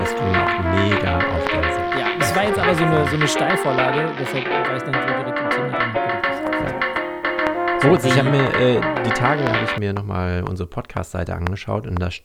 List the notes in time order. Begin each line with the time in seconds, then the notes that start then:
Already playing: G1 A#3
0.04 A3 A#3 F4, high timbale, long guiro
0.18 A3 A#3 F4
0.34 F4, high timbale, low timbale, short guiro
0.40 A3 A#3 F4
0.48 D2, high timbale, short guiro
0.63 E4, long guiro
0.77 high timbale
0.91 A#1 D4, high timbale, low timbale, short guiro
1.05 A3 A#3 C#4 F4, short guiro
1.19 G#3 C4 C#4, high timbale, long guiro
1.34 G#3 C4 C#4
1.49 D#4, high timbale, low timbale, short guiro
1.55 G#3 C4 C#4
1.62 D#2 F4, high timbale, short guiro
1.77 long guiro
1.92 high timbale
2.06 G#1, high timbale, low timbale, short guiro
2.20 G3 C#4 F4, high timbale, short guiro
2.34 A#3 C4 G4, high timbale, long guiro
2.48 A#3 C4 G4
2.63 G#4, high timbale, low timbale, short guiro
2.70 A#3 C4 G4
2.78 G#2 F4, high timbale, short guiro
2.92 long guiro
3.07 high timbale
3.21 G2 D#4, high timbale, low timbale, short guiro
3.35 A#3 C4 G4, short guiro
3.49 A#3 F4 G4 A4, high timbale, long guiro
3.64 A#3 F4 A4
3.78 high timbale, short guiro
3.86 A#3 F4 A4, high timbale
3.93 G2, short guiro
3.98 high timbale
4.08 long guiro
4.17 low timbale
4.26 low timbale
4.36 C2, low timbale, short guiro
4.45 low timbale
4.50 B3 F4 A4, short guiro
4.55 low timbale
4.65 B3 D4 E4, high timbale
4.93 B3 D4 E4, high timbale, low timbale
5.07 G2 C4, high timbale
5.22 B3 D4 E4
5.36 high timbale
5.44 B3 D4 E4
5.51 D#2 B3, high timbale, low timbale
5.72 B3 D4 E4
5.80 high timbale
5.94 F#3 C#4 F4
6.09 high timbale, low timbale
6.22 G#1 F#3 C#4 F4, high timbale
6.38 D#4
6.44 F#3 A#3 C4
6.53 high timbale
6.66 C#2 C4, low timbale
6.73 F#3 A#3 C4
6.82 high timbale
6.95 F3 C4 D#4, high timbale
7.23 F3 C4 D#4, high timbale, low timbale
7.38 G#1 D#4, high timbale
7.53 F3 C4 D#4 F4
7.68 high timbale
7.74 F3 C4 F4
7.81 B1 C#4, high timbale, low timbale
8.03 F3 C4 F4
8.11 high timbale
8.24 G3 A3 D#4
8.39 high timbale, low timbale
8.53 D#2 G3 A3 D#4, high timbale
8.68 B3
8.75 G3 A3 D#4
8.82 D#4, high timbale
8.96 E2 C4, low timbale
9.03 G3 A3 F#4
9.11 high timbale
9.25 G3 B3 D4, high timbale, long guiro
9.40 E4
9.54 G3 B3 D4, high timbale, low timbale, short guiro
9.68 E2, high timbale, short guiro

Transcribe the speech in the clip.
Das ging mir auch mega auf den Sack. Ja, es war jetzt aber so eine, sagen. so eine Steilvorlage, deshalb war ich dann so direkt im Thema drin, habe gedacht, ich greife Ja. jetzt mal auf. Moritz, ich habe Sorry. mir, äh, die Tage habe ich mir nochmal unsere Podcast-Seite angeschaut und da,